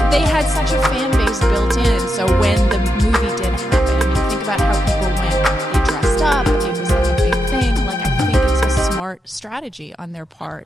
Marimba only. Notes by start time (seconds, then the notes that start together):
0.26 D#5
0.69 C5
1.41 A#4
1.85 A#4
2.28 C5
3.15 A#4
3.72 C5
4.16 D#5
4.59 F5
4.88 D#5
5.31 C5
6.03 A#4
6.46 A#4
6.90 C5
7.18 G#4
8.34 C5
8.77 D#5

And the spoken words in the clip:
But they had such a fan base built in. So when the movie did happen, I mean, think about how people went, they dressed up. It was like a big thing. Like, I think it's a smart strategy on their part.